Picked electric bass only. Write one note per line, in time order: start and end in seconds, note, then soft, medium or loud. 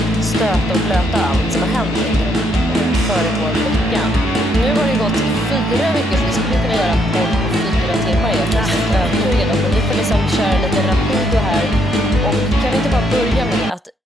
0.00 0.30 A1 medium
0.35 0.53 D2 loud
0.54 0.91 A1 loud
0.94 1.31 E2 loud
1.34 1.90 A1 loud
1.94 2.12 D2 medium
2.15 2.51 A1 loud
2.54 2.91 E2 loud
2.95 3.50 A1 loud
3.54 3.72 D2 loud
3.74 4.11 A1 loud
4.15 4.51 F#2 loud
4.55 5.10 A1 loud
5.14 5.32 D2 loud
5.34 5.71 A1 medium
5.74 6.15 F#2 loud
6.13 6.27 A1 medium
6.35 6.48 A1 medium
6.54 6.67 A1 medium
6.75 6.88 A1 medium
6.93 7.21 A1 medium
7.34 7.47 A1 loud
7.54 7.67 A2 medium
7.73 7.87 A1 medium
7.93 8.07 A1 medium
8.13 8.27 A1 medium
8.34 8.47 A1 medium
8.53 8.66 A1 medium
8.74 8.87 A1 medium
8.93 9.06 F#1 loud
9.14 9.27 G1 medium
9.33 9.46 G1 loud
9.53 9.67 G1 medium
9.73 9.86 G1 medium
9.93 10.07 G1 medium
10.13 10.40 G1 medium
10.52 10.66 G1 loud
10.73 10.87 G2 medium
10.92 11.06 G1 medium
11.13 11.27 G1 medium
11.33 11.46 G1 medium
11.53 11.66 G1 medium
11.73 11.86 G1 loud
11.93 12.06 G1 medium
12.13 12.26 G1 medium
12.32 12.46 G1 medium
12.53 12.66 A1 medium
12.73 12.86 A1 medium
12.92 13.05 A1 medium
13.11 13.25 A1 medium
13.32 13.59 A1 medium